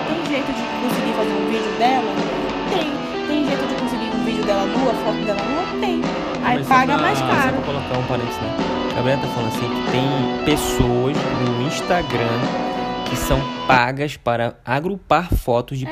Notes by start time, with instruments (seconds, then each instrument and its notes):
Already playing: picked electric bass D2, distorted electric guitar D3 F#3 A3
0.10 distorted electric guitar A3 D4, floor tom
0.14 distorted electric guitar F#3
0.26 picked electric bass D2, distorted electric guitar D3 F#3 A3 D4, kick, open hi-hat
0.58 distorted electric guitar D3 F#3 A3 D4, open hi-hat
0.72 picked electric bass D2
0.90 distorted electric guitar D3 F#3 A3 D4, steel-string acoustic guitar E4, snare, open hi-hat
1.04 picked electric bass D3
1.21 distorted electric guitar D3 F#3 A3 D4, steel-string acoustic guitar A4, open hi-hat
1.52 picked electric bass D2, distorted electric guitar D3 F#3 A3 D4, steel-string acoustic guitar E4, open hi-hat
1.84 distorted electric guitar D3 F#3 A3 D4, picked electric bass D3, kick, open hi-hat
2.16 distorted electric guitar D3 F#3 A3 D4, snare, open hi-hat
2.33 picked electric bass F#2
2.49 distorted electric guitar D3 F#3 A3 D4, kick
2.65 picked electric bass D#2, snare
2.81 picked electric bass E2, distorted electric guitar E3 B3 E4, kick, open hi-hat
3.14 distorted electric guitar E3 B3, steel-string acoustic guitar G4, lead electric guitar G4
3.30 picked electric bass B1, lead electric guitar E4
3.46 distorted electric guitar E3 B3 E4, lead electric guitar G4, snare, open hi-hat
3.63 lead electric guitar B4
3.78 picked electric bass E2, distorted electric guitar E3 B3, lead electric guitar A#4, kick
3.96 lead electric guitar A4
4.10 picked electric bass D2, distorted electric guitar E3 B3, lead electric guitar G4, open hi-hat
4.27 lead electric guitar A4
4.43 distorted electric guitar E3 B3 E4, lead electric guitar D5, kick
4.58 picked electric bass D2, lead electric guitar B4
4.74 distorted electric guitar E3 B3, steel-string acoustic guitar G4, lead electric guitar A#4, snare, open hi-hat
4.91 lead electric guitar A4
5.06 picked electric bass E3, distorted electric guitar E3 B3, steel-string acoustic guitar E4, lead electric guitar B4
5.22 lead electric guitar E5
5.38 picked electric bass E2, distorted electric guitar E3 B3 E4, lead electric guitar E5, kick, open hi-hat
5.71 distorted electric guitar E3 B3, steel-string acoustic guitar G4
5.86 picked electric bass E2
6.02 distorted electric guitar E3 B3 E4, snare, open hi-hat
6.34 picked electric bass E2, distorted electric guitar E3 B3, kick
6.67 picked electric bass E2, distorted electric guitar E3 B3, open hi-hat
6.98 distorted electric guitar E3 B3 E4, kick
7.14 picked electric bass C2
7.31 distorted electric guitar E3 B3, steel-string acoustic guitar G4, snare, open hi-hat
7.63 picked electric bass B1, distorted electric guitar B2 F#3 B3
7.94 picked electric bass B1, distorted electric guitar B2 F#3 B3, kick, open hi-hat
8.27 distorted electric guitar B2 F#3, steel-string acoustic guitar F#4, lead electric guitar A4
8.43 picked electric bass F#2, lead electric guitar E4
8.58 distorted electric guitar B2 F#3 B3, steel-string acoustic guitar D4, lead electric guitar A4, snare, open hi-hat
8.75 lead electric guitar B4
8.90 picked electric bass B1, distorted electric guitar B2 F#3, steel-string acoustic guitar B3, lead electric guitar A4, kick
9.08 lead electric guitar A4
9.22 picked electric bass A1, distorted electric guitar B2 F#3, lead electric guitar A4, open hi-hat
9.41 lead electric guitar A4
9.54 distorted electric guitar B2 F#3 B3, lead electric guitar D5, kick
9.70 picked electric bass A1, lead electric guitar B4
9.86 distorted electric guitar B2 F#3, steel-string acoustic guitar F#4, lead electric guitar A4, snare, open hi-hat
10.06 lead electric guitar A4
10.18 picked electric bass B2, distorted electric guitar B2 F#3, steel-string acoustic guitar D4, lead electric guitar B4
10.39 lead electric guitar E5
10.50 picked electric bass B1, distorted electric guitar B2 F#3 B3, kick, open hi-hat
10.55 lead electric guitar B4
10.83 distorted electric guitar B2 F#3, steel-string acoustic guitar F#4
10.98 picked electric bass B1
11.14 distorted electric guitar B2 F#3 B3, steel-string acoustic guitar D4, lead electric guitar E5, snare, open hi-hat
11.34 lead electric guitar D5
11.46 picked electric bass B1, distorted electric guitar B2 F#3, steel-string acoustic guitar B3, lead electric guitar B4, kick
11.66 lead electric guitar E5
11.78 picked electric bass B1, distorted electric guitar B2 F#3, open hi-hat
11.82 lead electric guitar D5
11.95 lead electric guitar B4
12.10 distorted electric guitar B2 F#3 B3, lead electric guitar E5, kick
12.27 picked electric bass B1, lead electric guitar D5
12.42 distorted electric guitar B2 F#3, steel-string acoustic guitar F#4, lead electric guitar B4, snare, open hi-hat
12.75 picked electric bass B1, distorted electric guitar B2 F#3, steel-string acoustic guitar D4, lead electric guitar B4
13.06 picked electric bass E2, distorted electric guitar E3 B3, kick, open hi-hat
13.10 distorted electric guitar E4
13.41 distorted electric guitar E3 B3
13.55 picked electric bass B1
13.71 distorted electric guitar E3 B3 E4, snare, open hi-hat